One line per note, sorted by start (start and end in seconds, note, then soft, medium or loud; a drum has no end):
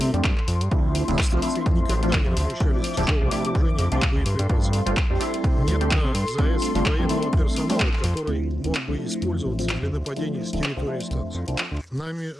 0.00 0.11 C3 medium
0.00 0.11 G3 medium
0.00 0.11 A3 medium
0.00 0.11 C4 medium
0.00 0.11 D4 medium
0.00 0.11 E4 medium
0.00 0.67 A4 medium
0.00 0.68 C6 medium
0.00 open hi-hat loud
0.14 0.22 F2 medium
0.14 0.29 G3 medium
0.14 0.29 A3 medium
0.14 0.29 C4 medium
0.14 0.29 D4 medium
0.14 0.29 G4 loud
0.14 closed hi-hat medium
0.24 0.34 G2 loud
0.24 kick loud
0.24 clap loud
0.24 closed hi-hat soft
0.38 clap soft
0.48 0.62 F2 medium
0.48 open hi-hat loud
0.61 0.69 G2 medium
0.61 closed hi-hat medium
0.71 1.03 D2 loud
0.71 1.05 F3 medium
0.71 4.22 F3 medium
0.71 1.05 A3 medium
0.71 1.05 C4 medium
0.71 1.05 D4 medium
0.71 1.05 E4 medium
0.71 4.22 E5 medium
0.71 2.59 C6 medium
0.71 kick loud
0.71 closed hi-hat soft
0.95 open hi-hat loud
1.08 1.16 D1 loud
1.08 1.17 F3 medium
1.08 1.17 A3 medium
1.08 1.17 C4 medium
1.08 1.17 D4 medium
1.08 1.17 E4 loud
1.08 closed hi-hat medium
1.19 kick loud
1.19 clap loud
1.19 closed hi-hat soft
1.32 1.40 C2 medium
1.32 1.40 F3 medium
1.32 1.40 A3 medium
1.32 1.40 C4 medium
1.32 1.40 D4 medium
1.32 1.40 F4 medium
1.42 1.99 F3 medium
1.42 2.00 A3 medium
1.42 2.00 C4 medium
1.42 2.00 D4 medium
1.42 2.00 E4 medium
1.42 open hi-hat loud
1.56 closed hi-hat medium
1.66 1.85 F2 medium
1.66 kick loud
1.66 closed hi-hat soft
1.89 2.21 A1 medium
1.89 open hi-hat loud
2.03 2.18 F3 medium
2.03 2.18 A3 medium
2.03 2.18 C4 medium
2.03 2.18 D4 medium
2.03 2.18 F4 medium
2.03 closed hi-hat medium
2.13 kick loud
2.13 clap loud
2.13 closed hi-hat soft
2.26 2.34 F2 loud
2.37 2.47 D2 medium
2.37 open hi-hat loud
2.50 closed hi-hat medium
2.60 2.94 F3 medium
2.60 2.94 A3 medium
2.60 2.94 C4 medium
2.60 2.94 D4 medium
2.60 2.94 E4 medium
2.60 4.24 D6 medium
2.60 kick loud
2.60 closed hi-hat medium
2.84 open hi-hat loud
2.97 3.05 D1 loud
2.97 3.06 F3 medium
2.97 3.06 A3 medium
2.97 3.06 C4 medium
2.97 3.06 D4 medium
2.97 3.06 E4 loud
2.97 open hi-hat medium
3.08 kick loud
3.08 clap loud
3.21 3.29 C2 medium
3.21 3.29 F3 medium
3.21 3.29 A3 medium
3.21 3.29 C4 medium
3.21 3.29 D4 medium
3.21 3.29 F4 medium
3.31 3.88 F3 medium
3.31 3.89 A3 medium
3.31 3.89 C4 medium
3.31 3.89 D4 medium
3.31 3.89 E4 medium
3.31 open hi-hat loud
3.45 closed hi-hat medium
3.55 3.65 C2 loud
3.55 kick loud
3.55 closed hi-hat soft
3.68 3.77 F2 soft
3.79 3.89 F2 medium
3.79 open hi-hat loud
3.92 4.00 C2 loud
3.92 4.07 F3 medium
3.92 4.07 A3 medium
3.92 4.07 C4 medium
3.92 4.07 D4 medium
3.92 4.07 F4 medium
3.92 closed hi-hat medium
4.02 kick loud
4.02 clap loud
4.02 closed hi-hat medium
4.15 4.23 D2 medium
4.26 4.36 G2 medium
4.26 8.24 A4 medium
4.26 8.24 C6 medium
4.26 open hi-hat loud
4.39 4.47 G2 loud
4.39 closed hi-hat medium
4.49 4.81 G2 loud
4.49 4.83 G3 medium
4.49 4.83 A3 medium
4.49 4.83 C4 medium
4.49 4.83 D4 medium
4.49 4.84 F4 medium
4.49 kick loud
4.49 closed hi-hat medium
4.73 open hi-hat loud
4.86 4.94 G1 loud
4.86 4.95 G3 medium
4.86 4.95 A3 medium
4.86 4.95 C4 medium
4.86 4.95 D4 medium
4.86 4.95 F4 loud
4.86 closed hi-hat medium
4.97 kick loud
4.97 clap loud
4.97 closed hi-hat medium
5.10 5.18 F2 medium
5.10 5.18 G3 medium
5.10 5.18 A3 medium
5.10 5.18 C4 medium
5.10 5.18 D4 medium
5.10 5.18 G4 medium
5.20 5.77 G3 medium
5.20 5.78 A3 medium
5.20 5.78 C4 medium
5.20 5.78 D4 medium
5.20 5.78 E4 medium
5.20 open hi-hat loud
5.34 closed hi-hat medium
5.44 5.63 C3 medium
5.44 kick loud
5.44 closed hi-hat soft
5.67 6.00 D2 medium
5.67 open hi-hat loud
5.80 5.95 G3 medium
5.80 5.96 A3 medium
5.80 5.96 C4 medium
5.80 5.96 D4 medium
5.80 5.96 G4 medium
5.80 closed hi-hat medium
5.91 kick loud
5.91 clap loud
5.91 closed hi-hat medium
6.04 6.12 C3 loud
6.15 6.25 G2 medium
6.15 open hi-hat loud
6.28 closed hi-hat medium
6.38 6.72 G3 medium
6.38 6.72 A3 medium
6.38 6.72 C4 medium
6.38 6.72 D4 medium
6.38 6.72 F4 medium
6.38 kick loud
6.38 closed hi-hat medium
6.62 open hi-hat loud
6.75 6.83 G1 loud
6.75 6.84 G3 medium
6.75 6.84 A3 medium
6.75 6.84 C4 medium
6.75 6.84 D4 medium
6.75 6.84 F4 loud
6.75 open hi-hat medium
6.86 kick loud
6.86 clap loud
6.86 closed hi-hat medium
6.99 7.07 F2 medium
6.99 7.07 G3 medium
6.99 7.07 A3 medium
6.99 7.07 C4 medium
6.99 7.07 D4 medium
6.99 7.07 G4 medium
7.09 7.66 G3 medium
7.09 7.67 A3 medium
7.09 7.67 C4 medium
7.09 7.67 D4 medium
7.09 7.67 E4 medium
7.09 open hi-hat loud
7.23 closed hi-hat medium
7.33 7.43 F2 medium
7.33 kick loud
7.33 closed hi-hat medium
7.56 open hi-hat loud
7.70 7.85 G3 medium
7.70 7.85 A3 medium
7.70 7.85 C4 medium
7.70 7.85 D4 medium
7.70 7.85 G4 loud
7.70 open hi-hat medium
7.80 kick loud
7.80 clap loud
7.80 closed hi-hat medium
7.93 clap soft
8.04 8.14 F2 loud
8.04 open hi-hat loud
8.17 closed hi-hat medium
8.27 8.59 D2 medium
8.27 8.61 F3 medium
8.27 11.78 F3 medium
8.27 8.61 A3 medium
8.27 8.61 C4 medium
8.27 8.61 D4 medium
8.27 8.61 E4 medium
8.27 11.78 E5 medium
8.27 11.81 C6 medium
8.27 closed hi-hat soft
8.64 8.72 D1 loud
8.64 8.73 F3 medium
8.64 8.73 A3 medium
8.64 8.73 C4 medium
8.64 8.73 D4 medium
8.64 8.73 E4 medium
8.64 closed hi-hat medium
8.75 clap loud
8.75 closed hi-hat medium
8.88 8.96 C2 medium
8.88 8.96 F3 medium
8.88 8.96 A3 medium
8.88 8.96 C4 medium
8.88 8.96 D4 medium
8.88 8.96 F4 medium
8.98 9.55 F3 medium
8.98 9.55 A3 medium
8.98 9.56 C4 medium
8.98 9.56 D4 medium
8.98 9.56 E4 medium
9.12 closed hi-hat medium
9.22 9.41 F2 medium
9.22 closed hi-hat soft
9.45 9.77 A1 medium
9.59 9.74 F3 medium
9.59 9.74 A3 medium
9.59 9.74 C4 medium
9.59 9.74 D4 medium
9.59 9.74 F4 medium
9.59 closed hi-hat medium
9.69 clap loud
9.69 closed hi-hat medium
9.82 9.90 F2 medium
9.93 10.03 D2 medium
10.06 closed hi-hat medium
10.16 10.50 F3 medium
10.16 10.50 A3 medium
10.16 10.50 C4 medium
10.16 10.50 D4 medium
10.16 10.50 E4 medium
10.16 closed hi-hat soft
10.53 10.61 D1 medium
10.53 10.62 F3 medium
10.53 10.62 A3 medium
10.53 10.62 C4 medium
10.53 10.62 D4 medium
10.53 10.62 E4 loud
10.53 closed hi-hat medium
10.64 clap loud
10.64 closed hi-hat soft
10.77 10.85 C2 medium
10.77 10.85 F3 medium
10.77 10.85 A3 medium
10.77 10.85 C4 medium
10.77 10.85 D4 medium
10.77 10.85 F4 medium
10.87 11.44 F3 medium
10.87 11.45 A3 medium
10.87 11.45 C4 medium
10.87 11.45 D4 medium
10.87 11.45 E4 medium
11.01 closed hi-hat medium
11.11 11.21 C2 medium
11.11 closed hi-hat soft
11.24 11.33 F2 soft
11.35 11.45 F2 medium
11.47 11.56 C2 medium
11.47 11.62 F3 medium
11.47 11.62 A3 medium
11.47 11.63 C4 medium
11.47 11.63 D4 medium
11.47 11.63 F4 medium
11.47 closed hi-hat medium
11.58 clap loud
11.58 closed hi-hat soft
11.72 11.80 D2 medium